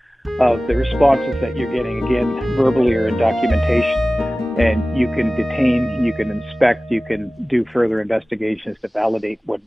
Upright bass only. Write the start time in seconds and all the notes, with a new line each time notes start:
0.25 D#2
0.70 A#1
1.32 D#2
1.77 A#1
2.41 A#1
2.87 F2
3.50 D#2
3.96 A#1
4.60 D#2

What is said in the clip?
of the responses that you're getting, again, verbally or in documentation and you can detain, you can inspect, you can do further investigations to validate what,